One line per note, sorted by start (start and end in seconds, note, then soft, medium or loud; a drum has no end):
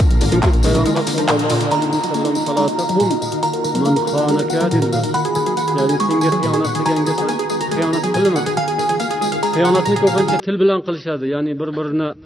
0.00 1.68 D3 medium
0.00 1.68 A#3 medium
0.00 1.68 F4 medium
0.00 1.68 A#4 medium
0.00 tambourine soft
0.11 0.19 A#1 medium
0.11 closed hi-hat medium
0.11 tambourine soft
0.21 0.30 G#1 medium
0.21 0.29 D3 medium
0.21 open hi-hat loud
0.21 tambourine medium
0.31 0.40 A#1 medium
0.31 0.37 F3 medium
0.31 closed hi-hat medium
0.31 tambourine soft
0.42 0.48 A#3 medium
0.42 kick loud
0.42 clap loud
0.42 closed hi-hat medium
0.42 tambourine soft
0.53 0.62 A#1 medium
0.53 closed hi-hat medium
0.53 tambourine soft
0.63 0.72 A#1 loud
0.63 0.69 G#3 medium
0.63 open hi-hat loud
0.63 tambourine loud
0.75 0.83 A#1 medium
0.75 0.80 D3 medium
0.75 closed hi-hat medium
0.75 tambourine soft
0.86 0.93 G#3 medium
0.86 closed hi-hat medium
0.86 tambourine soft
0.96 clap soft
0.96 open hi-hat medium
0.96 tambourine soft
1.07 1.15 D3 medium
1.07 open hi-hat loud
1.07 tambourine medium
1.18 1.23 F3 medium
1.18 closed hi-hat medium
1.18 tambourine soft
1.28 1.34 A#2 medium
1.28 clap loud
1.28 closed hi-hat medium
1.28 tambourine soft
1.39 closed hi-hat medium
1.39 tambourine soft
1.50 1.55 A#2 medium
1.50 open hi-hat loud
1.50 tambourine medium
1.60 1.66 D3 medium
1.60 closed hi-hat medium
1.60 tambourine soft
1.71 8.53 D#3 medium
1.71 1.76 D#3 medium
1.71 5.11 A#3 medium
1.71 5.11 F4 medium
1.71 8.53 F#4 medium
1.71 1.78 D#5 loud
1.71 2.48 A#5 medium
1.71 closed hi-hat medium
1.71 tambourine soft
1.81 1.89 D#4 medium
1.81 closed hi-hat medium
1.81 tambourine soft
1.93 2.00 D#3 medium
1.93 2.00 D#4 medium
1.93 tambourine medium
2.03 2.09 F#3 medium
2.03 2.10 D#4 medium
2.03 closed hi-hat medium
2.03 tambourine soft
2.14 2.19 A#3 medium
2.14 2.21 D#5 medium
2.14 closed hi-hat medium
2.14 tambourine soft
2.25 2.32 D#4 medium
2.25 closed hi-hat medium
2.25 tambourine soft
2.35 2.41 G#3 medium
2.35 2.42 D#4 medium
2.35 tambourine medium
2.46 2.51 D#3 medium
2.46 2.53 F5 medium
2.46 closed hi-hat medium
2.46 tambourine soft
2.57 2.65 G#3 medium
2.57 2.64 D#4 medium
2.57 3.34 A#5 medium
2.57 closed hi-hat medium
2.57 tambourine soft
2.67 2.75 D#4 medium
2.67 closed hi-hat medium
2.67 tambourine soft
2.78 2.86 D#3 medium
2.78 2.85 F5 medium
2.78 tambourine medium
2.89 2.94 F#3 medium
2.89 2.96 D#4 medium
2.89 closed hi-hat medium
2.89 tambourine soft
3.00 3.05 A#2 medium
3.00 3.07 G#5 medium
3.00 closed hi-hat medium
3.00 tambourine soft
3.11 3.18 D#4 medium
3.11 closed hi-hat medium
3.11 tambourine soft
3.21 3.26 A#2 medium
3.21 3.28 D#5 medium
3.21 tambourine medium
3.32 3.37 D#3 medium
3.32 3.39 D#4 medium
3.32 closed hi-hat medium
3.32 tambourine soft
3.43 3.48 D#3 medium
3.43 3.50 F5 medium
3.43 3.98 A#5 medium
3.43 closed hi-hat medium
3.43 tambourine soft
3.53 3.60 A#4 medium
3.53 closed hi-hat medium
3.53 tambourine soft
3.64 3.72 D#3 medium
3.64 3.71 A#4 medium
3.64 tambourine medium
3.75 3.80 F#3 medium
3.75 3.82 A#4 medium
3.75 closed hi-hat medium
3.75 tambourine soft
3.85 3.91 A#3 medium
3.85 3.93 F5 medium
3.85 closed hi-hat medium
3.85 tambourine soft
3.96 4.03 A#4 medium
3.96 closed hi-hat medium
3.96 tambourine soft
4.07 4.12 G#3 medium
4.07 4.14 A#4 medium
4.07 tambourine medium
4.17 4.23 D#3 medium
4.17 4.25 F#5 medium
4.17 closed hi-hat medium
4.17 tambourine soft
4.28 4.36 G#3 medium
4.28 4.36 A#4 medium
4.28 closed hi-hat medium
4.28 tambourine soft
4.39 4.46 A#4 medium
4.39 closed hi-hat medium
4.39 tambourine soft
4.50 4.58 D#3 medium
4.50 4.57 F#5 medium
4.50 tambourine medium
4.60 4.66 F#3 medium
4.60 4.68 A#4 medium
4.60 closed hi-hat medium
4.60 tambourine soft
4.71 4.76 A#2 medium
4.71 4.78 A#5 medium
4.71 closed hi-hat medium
4.71 tambourine soft
4.82 4.89 A#4 medium
4.82 closed hi-hat medium
4.82 tambourine soft
4.93 4.98 A#2 medium
4.93 5.00 F5 medium
4.93 tambourine medium
5.03 5.09 D#3 medium
5.03 5.10 A#4 medium
5.03 closed hi-hat medium
5.03 tambourine soft
5.14 5.19 D#3 medium
5.14 8.54 B3 medium
5.14 10.40 G#4 medium
5.14 5.21 F#5 loud
5.14 5.91 B5 medium
5.14 closed hi-hat medium
5.14 tambourine medium
5.25 5.32 G#4 medium
5.25 closed hi-hat medium
5.25 tambourine soft
5.35 5.43 D#3 medium
5.35 5.43 G#4 medium
5.35 tambourine loud
5.46 5.51 F#3 medium
5.46 5.53 G#4 medium
5.46 closed hi-hat medium
5.46 tambourine soft
5.57 5.62 A#3 medium
5.57 5.64 F#5 medium
5.57 closed hi-hat medium
5.57 tambourine soft
5.67 5.75 G#4 medium
5.67 closed hi-hat medium
5.67 tambourine soft
5.78 5.84 G#3 medium
5.78 5.85 G#4 medium
5.78 tambourine medium
5.89 5.94 D#3 medium
5.89 5.96 G#5 medium
5.89 closed hi-hat medium
5.89 tambourine soft
6.00 6.08 G#3 medium
6.00 6.07 G#4 medium
6.00 6.77 C#6 medium
6.00 closed hi-hat medium
6.00 tambourine medium
6.11 6.18 G#4 medium
6.11 closed hi-hat medium
6.11 tambourine soft
6.21 6.29 D#3 medium
6.21 6.28 G#5 medium
6.21 tambourine medium
6.32 6.37 F#3 medium
6.32 6.39 G#4 medium
6.32 closed hi-hat medium
6.32 tambourine soft
6.43 6.48 A#2 medium
6.43 6.50 B5 medium
6.43 closed hi-hat medium
6.43 tambourine medium
6.53 6.60 G#4 medium
6.53 closed hi-hat medium
6.53 tambourine soft
6.64 6.69 A#2 medium
6.64 6.71 F#5 medium
6.64 tambourine medium
6.75 6.80 D#3 medium
6.75 6.82 G#4 medium
6.75 closed hi-hat medium
6.75 tambourine soft
6.85 6.91 D#3 medium
6.85 6.93 G#5 loud
6.85 7.41 A#5 medium
6.85 closed hi-hat medium
6.85 tambourine soft
6.96 7.03 G#4 medium
6.96 closed hi-hat medium
6.96 tambourine soft
7.06 7.15 D#3 medium
7.06 7.14 G#4 medium
7.06 tambourine loud
7.18 7.23 F#3 medium
7.18 7.25 G#4 medium
7.18 closed hi-hat medium
7.18 tambourine soft
7.29 7.34 A#3 medium
7.29 7.35 G#5 medium
7.29 closed hi-hat medium
7.29 tambourine medium
7.39 7.46 G#4 medium
7.39 closed hi-hat medium
7.39 tambourine soft
7.50 7.55 G#3 medium
7.50 7.57 G#4 medium
7.50 tambourine medium
7.61 7.66 D#3 medium
7.61 7.68 A#5 medium
7.61 closed hi-hat medium
7.61 tambourine soft
7.71 7.79 G#3 medium
7.71 7.78 G#4 medium
7.71 closed hi-hat medium
7.71 tambourine soft
7.82 7.89 G#4 medium
7.82 closed hi-hat medium
7.82 tambourine soft
7.93 8.00 D#3 medium
7.93 8.00 A#5 medium
7.93 tambourine medium
8.03 8.09 F#3 medium
8.03 8.10 G#4 medium
8.03 closed hi-hat medium
8.03 tambourine soft
8.14 8.19 A#2 medium
8.14 8.21 G#5 medium
8.14 closed hi-hat medium
8.14 tambourine soft
8.25 8.32 G#4 medium
8.25 closed hi-hat medium
8.25 tambourine soft
8.36 8.41 A#2 medium
8.36 8.43 F#5 medium
8.36 tambourine medium
8.46 8.51 D#3 medium
8.46 8.53 G#4 medium
8.46 closed hi-hat medium
8.46 tambourine soft
8.57 10.40 C#3 medium
8.57 8.62 D#3 medium
8.57 10.40 G#3 medium
8.57 10.40 F4 medium
8.57 8.64 F5 loud
8.57 9.34 G#5 medium
8.57 closed hi-hat medium
8.57 tambourine soft
8.68 8.75 G#4 medium
8.68 closed hi-hat medium
8.68 tambourine soft
8.78 8.86 D#3 medium
8.78 8.85 G#4 medium
8.78 tambourine medium
8.89 8.94 F3 medium
8.89 8.96 G#4 medium
8.89 closed hi-hat medium
8.89 tambourine soft
8.99 9.05 A#3 medium
8.99 9.07 F5 loud
8.99 closed hi-hat medium
8.99 tambourine medium
9.10 9.17 G#4 medium
9.10 closed hi-hat medium
9.10 tambourine soft
9.21 9.26 G#3 medium
9.21 9.28 G#4 medium
9.21 tambourine medium
9.32 9.37 D#3 medium
9.32 9.39 F5 medium
9.32 closed hi-hat medium
9.32 tambourine soft
9.43 9.50 G#3 medium
9.43 9.50 G#4 medium
9.43 10.20 A#5 medium
9.43 closed hi-hat medium
9.43 tambourine soft
9.53 9.60 G#4 medium
9.53 closed hi-hat medium
9.53 tambourine soft
9.64 9.72 D#3 medium
9.64 9.71 F#5 medium
9.64 tambourine medium
9.75 9.80 F3 medium
9.75 9.82 G#4 medium
9.75 closed hi-hat medium
9.75 tambourine soft
9.85 9.91 A#2 medium
9.85 9.92 A#5 medium
9.85 closed hi-hat medium
9.85 tambourine medium
9.96 10.03 G#4 medium
9.96 closed hi-hat medium
9.96 tambourine soft
10.07 10.12 A#2 medium
10.07 10.14 F5 medium
10.07 tambourine medium
10.17 10.23 D#3 medium
10.17 10.25 G#4 medium
10.17 closed hi-hat medium
10.17 tambourine soft
10.28 10.33 D#3 medium
10.28 10.35 F5 loud
10.28 10.40 G#5 medium
10.28 closed hi-hat medium
10.28 tambourine soft